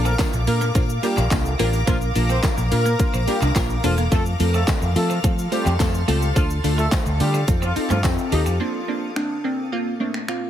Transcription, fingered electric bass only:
0.00 0.14 A#1 loud
0.34 0.45 A#1 loud
0.47 0.70 A#2 loud
0.75 0.98 A#2 loud
1.17 1.29 A#1 loud
1.31 1.54 C2 loud
1.59 1.82 A1 medium
1.87 2.10 A#1 loud
2.16 2.38 A#1 loud
2.58 2.69 A#1 loud
2.72 2.94 A#2 loud
3.14 3.25 A#1 loud
3.42 3.53 C2 medium
3.84 4.06 E1 medium
4.12 4.34 F2 loud
4.40 4.62 F2 loud
4.82 4.93 F2 loud
4.96 5.18 F3 medium
5.24 5.46 F3 loud
5.66 5.77 F2 medium
6.08 6.30 C#2 loud
6.36 6.59 D2 loud
6.64 6.86 D2 loud
7.06 7.17 D2 loud
7.20 7.43 D3 loud
7.48 7.71 F2 loud
7.76 muted fingered electric bass stroke medium
7.90 8.01 G2 medium
8.04 8.15 F2 loud
8.32 8.43 D#2 medium
8.46 8.58 F2 loud

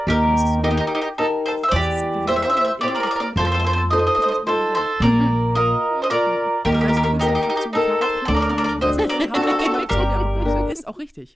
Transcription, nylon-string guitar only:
0.08 0.61 D#3 medium
0.63 1.07 D#4 soft
0.63 1.06 G4 soft
0.63 1.07 A#4 soft
1.19 1.62 D#4 soft
1.19 1.62 G4 soft
1.19 1.62 A#4 medium
1.74 2.26 E3 medium
2.28 2.71 E4 soft
2.28 2.71 G4 soft
2.28 2.71 C5 medium
2.83 3.26 E4 soft
2.83 3.26 G4 soft
2.83 3.26 C5 soft
3.37 3.89 F3 medium
3.92 4.35 D#4 soft
3.92 4.35 F4 soft
3.92 4.35 A4 soft
4.46 4.90 D#4 soft
4.46 4.90 F4 soft
4.46 4.90 A4 soft
5.02 5.54 A#3 medium
5.55 5.99 F4 soft
5.55 5.99 A#4 soft
5.55 6.00 F5 soft
6.11 6.54 F4 soft
6.11 6.54 A#4 soft
6.11 6.55 D5 soft
6.66 7.18 D#3 medium
7.21 7.64 D#4 soft
7.21 7.64 G4 soft
7.21 7.64 A#4 soft
7.75 8.18 D#4 soft
7.75 8.18 G4 soft
7.75 8.18 A#4 soft
8.28 8.80 D3 medium
8.81 9.25 C4 soft
8.81 9.25 D4 soft
8.81 9.25 F#4 soft
9.35 9.79 C4 soft
9.35 9.80 D4 soft
9.35 9.80 F#4 medium
9.90 10.43 G3 medium
10.45 10.72 D4 soft
10.45 10.72 G4 soft
10.45 10.72 A#4 soft

